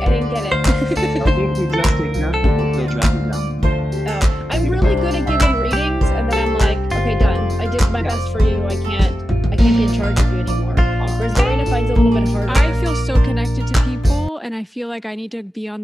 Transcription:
Already playing: F3 C4 G4 A4 D5
0.06 D2 D3 A3 D4 F4 C5, kick
0.21 D5
0.35 F4, tambourine
0.51 D2 C5 F5
0.65 C4 F5, kick, clap
0.95 D2 F4 A4 D5, tambourine
1.24 D2 F3 C4 D4 F4 C5, kick
1.55 tambourine
1.70 A4 A#4
1.84 D2 C4, kick, clap
2.14 C2 F4, tambourine
2.34 A4
2.43 D2 D3 A3 D4 F4 G4, kick
2.59 D5
2.73 F4, tambourine
2.88 F5
3.03 D2 C4 F5, kick, clap
3.33 F4 D5, tambourine
3.63 D2 F3 A3 D4 F4 C5, kick
3.92 G4, tambourine
4.07 A4
4.22 C4, kick, clap
4.51 A#1 F4, tambourine
4.81 C2 C3 G3 D4 E4 C5, kick
4.97 D5
5.11 D4, tambourine
5.27 C2 E5
5.41 C4 E4 E5, kick, clap
5.71 C2 D4 G4 D5, tambourine
6.00 C2 G3 D4 E4 C5, kick
6.31 G4 A4, tambourine
6.46 A4
6.61 C2 C4 G4, kick, clap
6.90 G1 D4 F4, tambourine
7.20 F1 F3 G3 C4 F4 A4, kick
7.35 D5
7.50 F4, tambourine
7.65 F5
7.80 F1 C4 F5, kick, clap
8.09 F4 D5, tambourine
8.38 F1 G3 A3 C4 F4 A4 C5, kick
8.70 G4, tambourine
8.84 A4
8.99 C4, kick, snare
9.29 A1 F4, mid tom
9.44 floor tom
9.58 A#1 A#3, kick, crash
9.74 D5
9.88 F4, tambourine
10.03 A#1 F5
10.17 D4 F5, kick, clap
10.47 A#1 F4 D5, tambourine
10.77 A#1 D4 F4 C5, kick
11.07 tambourine
11.22 A#4
11.36 A#1 D4 A4, kick, clap
11.66 A1 F4, tambourine
11.95 A#1 A#3, kick
12.12 D5
12.17 G4
12.26 F4, tambourine
12.42 F5
12.54 A#1 D4 A#4 F5, kick, clap
12.85 F4 D5, tambourine
13.14 A#1 D4 C5, kick
13.45 tambourine
13.60 A#4
13.74 D4, kick, clap
14.03 F1 F3, kick, tambourine

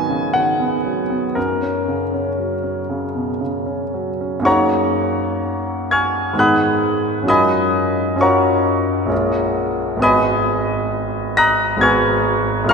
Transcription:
Already playing: G#2 D#3 F#3 B3 C#5 G#5
0.09 C#3
0.34 D#3 F#5
0.60 B3
0.85 F#3
1.10 B3
1.35 F#2 A#4
1.62 C#4
1.88 C#3
2.14 C#4
2.39 F#3
2.64 C#4
2.90 C#3
3.15 B2
3.41 C#3
3.66 C#4
3.94 F#3
4.21 C#4
4.39 F#2 F#3 A#3 D#4
4.45 G#4 C#5 F#5 A#5 C#6
5.91 G#5 C#6 F6 G#6
6.33 G#2 D#3 B3 D#4
6.39 G#4 F#5 B5 D#6 F#6
7.22 F#2 F#3 C#4
7.27 F4 A#4 D#5 G#5 B5 D#6
8.16 F#2 F#3 C#4
8.20 F4 A#4 C#5 F#5 A#5 C#6
9.06 A#1 G#3 C#4
9.10 F4 A#4
9.97 G#1 G#3 B3
10.01 F#4 B4 D#5 G#5 B5 D#6
11.37 A#5 D#6 F#6 A#6
11.76 G#1 G#3 B3 F#4
11.81 B4 G#5 C#6 F6 G#6
12.64 A#1 G#3 C#4 F4
12.69 A#4 F6

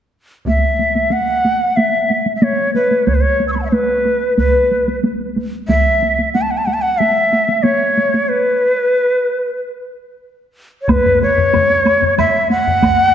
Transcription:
0.46 E5, taiko, taiko high
0.79 taiko high
0.95 taiko high
1.11 F#5, taiko high
1.45 taiko high
1.76 E5, taiko high
2.10 taiko high
2.26 taiko high
2.36 E5
2.42 C#5, taiko high
2.75 B4, taiko high
2.91 taiko high
3.07 C#5, taiko, taiko high
3.15 B4
3.21 C#5
3.40 taiko high
3.48 E6
3.52 B5 C#6, taiko high
3.59 F#5 A5
3.65 E5
3.70 B4 C#5, taiko high
4.05 taiko high
4.38 B4, taiko, taiko high
4.71 taiko high
4.88 taiko high
5.04 taiko high
5.36 taiko high
5.68 E5, taiko, taiko high
6.02 taiko high
6.19 taiko high
6.34 F#5, taiko high
6.42 A5
6.51 F#5
6.57 A5
6.66 F#5, taiko high
6.74 A5
6.82 F#5
6.98 E5, taiko high
7.33 taiko high
7.49 taiko high
7.63 C#5, taiko high
7.97 taiko high
8.14 taiko high
8.29 B4
10.82 C#5
10.88 B4, taiko, taiko low-mid, taiko high, high woodblock
11.05 taiko low-mid, taiko high
11.22 C#5, taiko low-mid, taiko high
11.38 taiko low-mid, taiko high
11.54 taiko low-mid, taiko high, high woodblock
11.70 taiko high
11.85 taiko high, high woodblock
12.02 taiko low-mid, taiko high
12.18 E5, taiko low-mid, taiko high, high woodblock
12.50 F#5, taiko high
12.67 taiko low-mid, taiko high
12.82 taiko, taiko low-mid, taiko high, high woodblock
12.99 taiko high

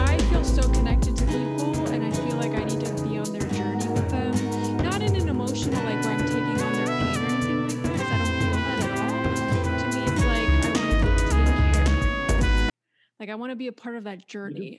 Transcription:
Already playing: E2 C3 A3 C4 E4 G4 B4
0.07 closed hi-hat, cabasa
0.19 A1, snare, closed hi-hat, cabasa
0.34 high conga, low conga
0.47 A1, cabasa
0.62 closed hi-hat, cabasa
0.74 closed hi-hat, high conga, cabasa
0.90 A1, kick
1.02 kick, cabasa
1.18 A1, closed hi-hat, high conga, cabasa
1.27 C#3 E3 C#4 D#4 E4 B4 D#5, cabasa
1.32 G#4 B4
1.45 high bongo
1.59 cabasa
1.73 high conga, cabasa
1.86 high bongo, cabasa
2.11 C#3 D#4 E4, high conga, cabasa
2.15 G#4 B4
2.30 cabasa
2.42 high bongo, cabasa
2.57 high conga, low conga
2.70 cabasa
2.85 high bongo, cabasa
2.97 high conga, cabasa
3.24 G#3 B3 F#4 A#4, cabasa
3.40 high bongo, high conga, cabasa
3.49 G#2 D#4, cabasa
3.54 F#4 A#4
3.81 high bongo, cabasa
3.96 mid tom, high conga, cabasa
4.09 cabasa
4.33 G#2 B3 D#4, high bongo, cabasa
4.37 F#4 A#4
4.52 cabasa
4.64 cabasa
4.79 high bongo, high conga, low conga
4.92 cabasa
5.07 mid tom, cabasa
5.19 high conga, cabasa
5.34 high bongo
5.48 cabasa
5.62 high conga, cabasa
5.72 B2 D3 C#4 D4 A4 B4, high bongo, cabasa
5.76 F#4 A4 B4
6.03 cabasa
6.19 high conga, cabasa
6.30 high bongo, cabasa
6.55 B2 B3 D4, cabasa
6.60 F#4 A4 C#5
6.73 high bongo, cabasa
6.86 E5, cabasa
7.00 high conga, low conga
7.14 D5, cabasa
7.29 high bongo, cabasa
7.42 high conga, cabasa
7.69 high bongo, cabasa
7.84 high conga, cabasa
7.94 A2 A3 C4 E4 G4 B5, cabasa
7.98 G4 C5
8.12 mid tom
8.24 high bongo, cabasa
8.40 mid tom, high conga, cabasa
8.53 B4, cabasa
8.69 high bongo
8.77 A2 C4 E4, high conga, cabasa
8.82 G4 C5
8.96 cabasa
9.09 C5, cabasa
9.24 high bongo, high conga, low conga
9.36 cabasa
9.48 A2 C4 E4, mid tom, cabasa
9.53 G4 B4
9.63 B4, high bongo, high conga, cabasa
9.92 cabasa
10.07 high conga, cabasa
10.16 C#3 E3 B3 D#4 E4 C#5 D#5, kick, closed hi-hat, cabasa
10.20 G#4 B4
10.35 high bongo, cabasa
10.47 C#2
10.63 closed hi-hat, high conga, cabasa
10.75 D#5, snare, closed hi-hat, high bongo, cabasa
10.91 G#1, cabasa
10.99 D#4 E4 B4, kick, mid tom, low conga
11.04 G#4 B4
11.18 closed hi-hat, cabasa
11.30 C#2 G#4, closed hi-hat, high bongo, cabasa
11.46 high conga, cabasa
11.58 C#2, mid tom
11.74 closed hi-hat, high bongo, cabasa
11.86 C#5, snare, closed hi-hat, high conga, cabasa
12.01 G#1, kick, cabasa
12.13 B2 G#3 F#4 A#5
12.29 G#1, closed hi-hat, high bongo, high conga, low conga, cabasa
12.38 B3 D#4, kick, closed hi-hat, cabasa
12.42 F#4 B4
12.57 cabasa

